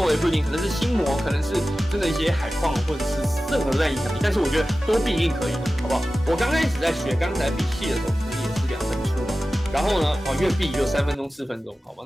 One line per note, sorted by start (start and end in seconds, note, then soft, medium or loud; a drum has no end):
0.00 1.03 E4 medium
0.00 1.03 A4 medium
0.00 1.03 B4 medium
0.00 1.27 B4 medium
0.00 1.29 E5 medium
0.00 1.29 A5 medium
0.00 1.29 E6 medium
0.09 0.30 A1 loud
0.09 0.16 A3 medium
0.09 open hi-hat loud
0.21 0.28 E4 medium
0.21 closed hi-hat medium
0.21 cowbell medium
0.34 0.40 A3 medium
0.34 kick loud
0.34 closed hi-hat medium
0.46 0.52 A3 medium
0.46 closed hi-hat soft
0.58 0.79 A1 medium
0.58 0.64 E4 loud
0.58 open hi-hat loud
0.70 0.77 A3 medium
0.70 snare soft
0.70 closed hi-hat medium
0.82 0.89 A3 medium
0.82 kick loud
0.82 snare loud
0.82 closed hi-hat medium
0.95 1.01 F#4 loud
1.06 1.27 A1 medium
1.06 1.13 A3 medium
1.06 1.28 E4 medium
1.06 1.28 A4 medium
1.06 1.28 C#5 loud
1.06 open hi-hat loud
1.06 high conga medium
1.19 1.25 A3 medium
1.19 finger snap medium
1.19 closed hi-hat medium
1.19 high woodblock medium
1.30 2.97 D4 medium
1.30 2.97 G4 medium
1.30 1.37 B4 loud
1.30 2.97 B4 medium
1.30 3.22 B4 medium
1.30 3.22 D5 medium
1.30 3.22 G5 medium
1.30 5.14 D6 medium
1.30 kick loud
1.30 closed hi-hat medium
1.43 1.49 D4 medium
1.43 closed hi-hat soft
1.54 1.75 G1 loud
1.54 1.61 D4 medium
1.54 open hi-hat loud
1.54 cowbell medium
1.54 high conga medium
1.67 1.73 D4 medium
1.67 closed hi-hat medium
1.67 high woodblock medium
1.79 1.85 D5 loud
1.79 kick loud
1.79 snare loud
1.79 closed hi-hat medium
1.91 2.01 G1 medium
1.91 1.98 D4 medium
1.91 finger snap medium
2.03 2.24 G1 loud
2.03 2.10 D4 medium
2.03 open hi-hat loud
2.16 2.22 D5 medium
2.16 closed hi-hat soft
2.27 2.34 D4 medium
2.27 kick loud
2.27 closed hi-hat medium
2.40 2.46 D4 medium
2.40 closed hi-hat soft
2.40 cowbell medium
2.40 high woodblock medium
2.51 2.72 G1 medium
2.51 2.58 B4 medium
2.51 open hi-hat loud
2.64 2.70 D4 medium
2.64 closed hi-hat medium
2.76 2.82 D4 medium
2.76 kick loud
2.76 snare loud
2.76 closed hi-hat medium
2.88 2.94 D4 medium
2.88 finger snap medium
2.88 snare soft
3.00 3.20 G1 medium
3.00 3.21 D4 medium
3.00 3.21 G4 medium
3.00 3.06 A4 medium
3.00 3.21 D5 loud
3.00 open hi-hat loud
3.00 high conga medium
3.12 3.19 D4 medium
3.12 closed hi-hat medium
3.24 4.91 D4 medium
3.24 3.31 D4 medium
3.24 4.91 F#4 medium
3.24 4.91 A4 medium
3.24 5.16 A4 medium
3.24 7.07 F#5 medium
3.24 kick loud
3.24 closed hi-hat medium
3.37 3.43 C#5 medium
3.37 closed hi-hat soft
3.48 3.69 F#1 loud
3.48 3.55 D4 medium
3.48 open hi-hat loud
3.48 cowbell loud
3.48 high conga medium
3.61 3.67 D4 medium
3.61 closed hi-hat soft
3.72 3.79 B4 medium
3.72 kick loud
3.72 snare loud
3.72 closed hi-hat medium
3.85 3.95 F#1 medium
3.85 3.91 D4 medium
3.85 finger snap medium
3.85 open hi-hat medium
3.97 4.17 F#1 loud
3.97 4.03 D4 medium
3.97 open hi-hat loud
4.09 4.15 A4 loud
4.09 closed hi-hat soft
4.09 cowbell medium
4.21 4.27 D4 medium
4.21 kick loud
4.21 closed hi-hat medium
4.33 4.39 D4 medium
4.33 closed hi-hat soft
4.45 4.66 F#1 medium
4.45 4.52 B4 medium
4.45 open hi-hat loud
4.58 4.64 D4 medium
4.58 snare soft
4.58 closed hi-hat soft
4.69 4.76 D4 medium
4.69 kick loud
4.69 snare loud
4.69 closed hi-hat medium
4.82 4.88 C#5 loud
4.93 5.14 F#1 medium
4.93 5.00 D4 medium
4.93 5.15 D4 medium
4.93 5.15 F#4 medium
4.93 5.15 B4 loud
4.93 open hi-hat loud
4.93 high conga medium
5.05 5.12 D4 medium
5.05 finger snap medium
5.05 closed hi-hat soft
5.05 high woodblock medium
5.18 6.84 B3 medium
5.18 6.84 C#4 medium
5.18 6.84 D4 medium
5.18 6.84 F#4 medium
5.18 5.24 F#4 loud
5.18 10.94 B4 medium
5.18 6.84 C#5 medium
5.18 7.09 C#6 medium
5.18 kick loud
5.18 closed hi-hat medium
5.30 5.36 B3 medium
5.30 closed hi-hat soft
5.42 5.62 B1 loud
5.42 5.48 B3 medium
5.42 open hi-hat loud
5.42 cowbell medium
5.42 high conga medium
5.54 5.60 B3 medium
5.54 closed hi-hat medium
5.54 high woodblock medium
5.66 5.73 A4 loud
5.66 kick loud
5.66 snare loud
5.66 closed hi-hat medium
5.78 5.88 B1 medium
5.78 5.85 B3 medium
5.78 finger snap medium
5.90 6.11 B1 medium
5.90 5.97 B3 medium
5.90 open hi-hat loud
6.03 6.09 A4 loud
6.03 closed hi-hat soft
6.14 6.21 B3 medium
6.14 kick loud
6.14 closed hi-hat medium
6.26 6.33 B3 medium
6.26 closed hi-hat soft
6.26 cowbell medium
6.26 high woodblock medium
6.38 6.59 B1 medium
6.38 6.45 F#4 medium
6.38 open hi-hat loud
6.51 6.57 B3 medium
6.51 closed hi-hat soft
6.63 6.69 B3 medium
6.63 kick loud
6.63 snare loud
6.63 closed hi-hat medium
6.75 6.81 B3 medium
6.75 finger snap medium
6.75 snare soft
6.87 7.08 B1 medium
6.87 7.08 B3 medium
6.87 7.08 C#4 medium
6.87 7.08 D4 medium
6.87 6.93 E4 medium
6.87 7.08 F#4 medium
6.87 7.08 D5 loud
6.87 open hi-hat loud
6.87 high conga medium
6.99 7.06 A3 medium
6.99 closed hi-hat medium
7.11 7.18 A3 medium
7.11 8.78 E4 medium
7.11 8.78 A4 medium
7.11 8.78 B4 medium
7.11 9.03 E5 medium
7.11 9.03 A5 medium
7.11 9.03 E6 medium
7.11 kick loud
7.11 closed hi-hat medium
7.24 7.30 G4 medium
7.24 closed hi-hat soft
7.35 7.56 A1 loud
7.35 7.42 A3 medium
7.35 open hi-hat loud
7.35 cowbell medium
7.35 high conga medium
7.48 7.54 A3 medium
7.48 closed hi-hat medium
7.59 7.66 F#4 loud
7.59 kick loud
7.59 snare loud
7.59 closed hi-hat medium
7.72 7.82 A1 medium
7.72 7.78 A3 medium
7.72 finger snap medium
7.72 open hi-hat medium
7.84 8.04 A1 medium
7.84 7.90 A3 medium
7.84 open hi-hat loud
7.96 8.02 E4 loud
7.96 closed hi-hat medium
7.96 cowbell medium
8.08 8.14 A3 medium
8.08 kick loud
8.08 closed hi-hat medium
8.20 8.26 A3 medium
8.20 closed hi-hat soft
8.32 8.53 A1 medium
8.32 8.39 E4 loud
8.32 open hi-hat loud
8.45 8.51 A3 medium
8.45 snare soft
8.45 closed hi-hat medium
8.56 8.63 A3 medium
8.56 kick loud
8.56 snare loud
8.56 closed hi-hat medium
8.69 8.75 F#4 medium
8.80 9.01 A1 medium
8.80 8.87 A3 medium
8.80 9.02 E4 medium
8.80 9.02 A4 medium
8.80 9.02 C#5 loud
8.80 open hi-hat loud
8.80 high conga medium
8.93 8.99 A3 medium
8.93 finger snap medium
8.93 closed hi-hat medium
8.93 high woodblock medium
9.04 10.71 D4 medium
9.04 10.71 G4 medium
9.04 9.11 G4 loud
9.04 10.71 B4 medium
9.04 10.96 G5 medium
9.04 11.14 D6 medium
9.04 kick loud
9.04 closed hi-hat medium
9.17 9.23 G3 medium
9.17 closed hi-hat soft
9.28 9.49 G1 loud
9.28 9.35 G3 medium
9.28 open hi-hat loud
9.28 cowbell medium
9.28 high conga medium
9.41 9.47 G3 medium
9.41 closed hi-hat medium
9.41 high woodblock medium
9.53 9.60 B4 medium
9.53 kick loud
9.53 snare loud
9.53 closed hi-hat medium
9.65 9.75 G1 medium
9.65 9.72 G3 medium
9.65 finger snap medium
9.77 9.98 G1 loud
9.77 9.84 G3 medium
9.77 open hi-hat loud
9.90 9.96 B4 medium
9.90 closed hi-hat medium
10.01 10.08 G3 medium
10.01 kick loud
10.01 closed hi-hat medium
10.14 10.20 G3 medium
10.14 closed hi-hat soft
10.14 cowbell medium
10.14 high woodblock medium
10.25 10.46 G1 medium
10.25 10.32 G4 medium
10.25 open hi-hat loud
10.38 10.44 G3 medium
10.38 closed hi-hat medium
10.50 10.56 G3 medium
10.50 kick loud
10.50 snare loud
10.50 closed hi-hat medium
10.62 10.68 G3 medium
10.62 finger snap medium
10.62 snare soft
10.74 10.95 G1 medium
10.74 10.95 D4 medium
10.74 10.81 F#4 loud
10.74 10.95 G4 medium
10.74 10.95 D5 loud
10.74 open hi-hat loud
10.74 high conga medium
10.87 10.93 A3 medium
10.87 closed hi-hat medium
10.98 11.05 A3 medium
10.98 11.14 D4 medium
10.98 11.14 F#4 medium
10.98 11.14 A4 medium
10.98 11.14 F#5 medium
10.98 kick loud
10.98 closed hi-hat medium
11.11 11.14 A4 loud
11.11 closed hi-hat soft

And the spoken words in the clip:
我也不一定，可能是心魔，可能是真的一些海况，或者是任何都在影响你。但是我觉得多闭一定可以的，好不好？我刚开始在学刚才闭气的时候，可能也是两分出吧。然后呢，哦，越闭就三分钟、四分钟，好吗？